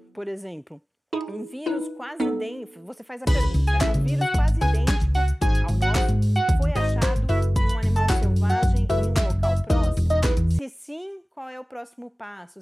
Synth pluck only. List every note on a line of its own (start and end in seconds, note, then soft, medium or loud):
0.00 0.21 F#3 medium
0.00 0.21 B3 medium
0.00 0.21 E4 medium
0.00 0.21 A4 loud
1.13 1.47 D#4 medium
1.13 1.47 E4 medium
1.13 1.47 G#4 loud
1.66 2.19 D#4 medium
1.66 2.20 E4 medium
1.66 2.20 B4 medium
2.20 3.06 B3 medium
2.20 3.06 D#4 medium
2.20 3.06 A4 loud
3.27 3.61 C#4 medium
3.27 3.62 E4 medium
3.27 3.62 G#4 medium
3.27 3.62 B4 medium
3.81 4.32 C#4 medium
3.81 4.32 E4 medium
3.81 4.33 G#4 medium
3.81 4.33 B4 medium
4.61 5.13 C#4 medium
4.61 5.13 E4 medium
4.61 5.13 G#4 medium
4.61 5.13 B4 medium
5.41 5.76 D#4 medium
5.41 5.76 F#4 medium
5.41 5.76 G#4 medium
5.41 5.76 C5 medium
5.95 6.47 D#4 medium
5.95 6.47 F#4 medium
5.95 6.47 G#4 medium
5.95 6.47 C5 medium
6.75 7.27 D#4 medium
6.75 7.27 F#4 medium
6.75 7.27 G#4 medium
6.75 7.27 C5 medium
7.29 7.93 E4 medium
7.29 7.93 F#4 medium
7.29 7.93 A4 medium
7.29 7.93 B4 medium
8.09 8.61 E4 medium
8.09 8.61 F#4 medium
8.09 8.61 A4 medium
8.09 8.61 C#5 medium
8.89 9.41 E4 medium
8.89 9.41 F#4 medium
8.89 9.41 A4 medium
8.89 9.41 B4 medium
9.70 10.04 D#4 medium
9.70 10.04 E4 medium
9.70 10.04 G#4 medium
9.70 10.05 B4 medium
10.23 10.59 D#4 medium
10.23 10.59 E4 medium
10.23 10.59 G#4 medium
10.23 10.59 B4 medium